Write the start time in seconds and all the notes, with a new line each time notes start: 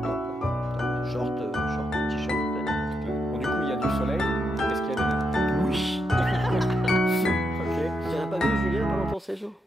0.03 C#4 E4 F#4 E5 C#6 E6
0.41 B1 D5 B5 D6
0.79 B3 D4 F#4 F#5 D6 F#6
1.19 B3 D4 F#4
1.54 D2 F#5 D6 F#6
1.92 A3 D4 F#4 A5 F#6 A6
2.29 A3 D4 F#4 B5 B6
2.67 D2 A5 F#6 A6
3.07 A3 D4 F#4
3.44 A3 D4 F#4 F#5 D6 F#6
3.82 C#2 E5 C#6 E6
4.20 A3 E4 G4 A5 E6 A6
4.59 A3 E4 G4 G5 E6 G6
4.97 D2 F#5 D6 F#6
5.34 F#3 D4 F#4 A5 F#6 A6
5.74 F#3 D4 F#4
6.10 B1 F#5 D#6 F#6
6.50 F#3 D#4 F#4
6.88 F#3 D#4 F#4 C#6 F#6 C#7
7.25 E2 B5 G#6 B6
7.65 E3 E4 G#4
8.05 E3 E4 G#4
8.41 C#2 A#5 E6 A#6
8.80 E3 E4 G#4